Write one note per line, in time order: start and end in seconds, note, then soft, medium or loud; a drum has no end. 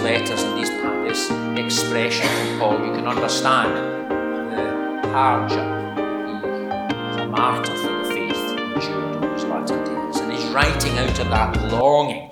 0.00 0.13 G#2 medium
0.00 1.27 G#3 medium
0.00 0.23 C4 medium
0.00 1.27 C4 medium
0.00 0.23 D#4 medium
0.00 2.20 D#4 medium
0.00 0.23 F4 medium
0.00 1.29 F4 medium
0.00 0.24 G4 medium
0.00 0.15 D5 medium
0.15 0.60 C5 medium
0.36 0.70 C4 medium
0.36 0.70 D#4 medium
0.36 0.70 F4 medium
0.36 0.71 A#4 medium
0.63 1.09 G#4 medium
0.83 1.17 C4 medium
0.83 1.17 D#4 medium
0.83 1.17 F4 medium
0.83 1.17 G#4 medium
1.09 1.58 G4 medium
1.29 2.23 A#2 medium
1.29 2.00 A#2 medium
1.29 2.22 G3 medium
1.29 2.22 A#3 medium
1.29 1.64 A#3 medium
1.29 1.64 D#4 medium
1.29 2.22 G4 medium
1.29 1.64 G4 medium
1.29 1.64 A#4 medium
1.56 1.76 A#4 medium
1.77 2.10 A#3 medium
1.77 2.10 D#4 medium
1.77 2.11 G4 medium
1.77 2.66 A#4 medium
1.77 2.11 A#4 medium
2.23 2.94 A#2 soft
2.23 3.17 G#3 medium
2.23 5.01 A#3 medium
2.23 2.57 D4 medium
2.23 3.16 D4 medium
2.23 2.57 F4 medium
2.23 3.16 F4 medium
2.23 2.57 G#4 medium
2.23 2.58 A#4 medium
2.70 3.04 D4 medium
2.70 3.04 F4 medium
2.70 3.04 G#4 medium
2.70 3.04 A#4 medium
3.17 3.87 C3 medium
3.17 6.87 C4 medium
3.17 3.50 D#4 loud
3.17 6.87 D#4 medium
3.17 3.50 G4 medium
3.17 3.51 A#4 medium
3.17 3.51 C5 loud
3.17 6.87 G5 medium
3.63 3.97 D#4 medium
3.63 3.97 G4 medium
3.63 3.97 A#4 medium
3.63 3.98 C5 medium
4.10 4.44 D#4 medium
4.10 4.44 G4 medium
4.10 4.44 A#4 medium
4.10 4.44 C5 medium
4.57 4.90 D#4 medium
4.57 4.90 G4 medium
4.57 4.91 A#4 medium
4.57 4.91 D5 medium
5.03 5.74 G#2 medium
5.03 8.72 G#3 medium
5.03 5.37 D#4 loud
5.03 5.37 G4 loud
5.03 5.37 G#4 medium
5.03 5.37 C5 loud
5.50 5.84 D#4 medium
5.50 5.84 G4 medium
5.50 5.84 G#4 medium
5.50 5.84 A#4 medium
5.96 6.30 D#4 medium
5.96 6.30 G4 medium
5.96 6.30 G#4 medium
5.96 6.30 D5 medium
6.43 6.70 G4 soft
6.43 6.69 C5 medium
6.71 7.15 D5 medium
6.71 7.15 G5 medium
6.89 7.60 A#2 medium
6.89 11.50 A#3 medium
6.89 7.23 D4 medium
6.89 8.74 F4 medium
6.89 7.23 F4 medium
6.89 7.23 G#4 medium
6.89 7.23 A#4 medium
6.89 7.18 C5 medium
6.89 10.58 D5 medium
7.18 7.23 A#4 medium
7.37 7.70 D4 medium
7.37 7.70 F4 medium
7.37 7.70 G#4 medium
7.37 7.70 A#4 medium
7.37 7.62 D5 medium
7.64 8.12 C5 medium
7.83 8.17 D4 medium
7.83 8.17 F4 medium
7.83 8.17 G#4 medium
7.83 8.17 A#4 medium
8.10 8.28 A#4 medium
8.29 8.63 D4 medium
8.29 8.63 F4 medium
8.29 8.63 G#4 medium
8.29 8.63 A#4 medium
8.29 8.57 C5 medium
8.58 10.39 D5 medium
8.75 9.46 D#3 medium
8.75 10.60 D#3 medium
8.75 10.60 G3 medium
8.75 9.09 D4 medium
8.75 9.09 D#4 medium
8.75 9.09 G4 medium
8.75 9.10 A#4 medium
9.22 9.56 D4 medium
9.22 9.56 D#4 medium
9.22 9.56 G4 medium
9.22 9.56 C5 medium
9.69 10.02 D4 medium
9.69 10.02 D#4 medium
9.69 10.02 G4 medium
9.69 10.03 C5 medium
9.97 10.14 A#5 medium
10.15 10.48 D4 medium
10.15 10.48 D#4 medium
10.15 10.49 G4 medium
10.15 10.49 A#4 medium
10.15 10.59 G5 medium
10.61 11.02 A#1 medium
10.61 11.32 A#2 medium
10.61 11.54 F3 medium
10.61 11.81 G#3 medium
10.61 11.54 G#3 soft
10.61 11.54 A#3 medium
10.61 10.95 C#4 medium
10.61 11.54 C#4 medium
10.61 11.54 F4 medium
10.61 10.95 F4 medium
10.61 10.95 G#4 medium
10.61 11.54 G#4 medium
10.61 10.96 A#4 loud
10.61 10.89 C#5 medium
10.61 kick loud
10.61 closed hi-hat medium
10.89 11.08 D#5 medium
10.89 closed hi-hat medium
11.08 11.48 F2 medium
11.08 11.42 C#4 medium
11.08 11.42 F4 medium
11.08 11.42 G#4 medium
11.08 11.33 C5 medium
11.08 11.42 C5 medium
11.08 kick medium
11.08 snare medium
11.08 closed hi-hat medium
11.35 11.41 C#5 medium
11.35 kick medium
11.35 closed hi-hat medium
11.54 11.81 A#1 loud
11.54 11.81 A#2 medium
11.54 11.81 D3 medium
11.54 11.81 G#3 medium
11.54 11.81 A#3 medium
11.54 11.81 C4 medium
11.54 11.81 D4 medium
11.54 11.81 G4 medium
11.54 11.81 G#4 medium
11.54 11.81 C5 medium
11.54 11.80 F5 medium
11.54 11.81 G5 medium
11.54 kick loud
11.54 closed hi-hat medium
11.68 snare soft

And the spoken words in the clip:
letters and these, this expression from Paul, you can understand the hard journey that he, as a martyr for the faith, endured in those latter days. And he's writing out of that longing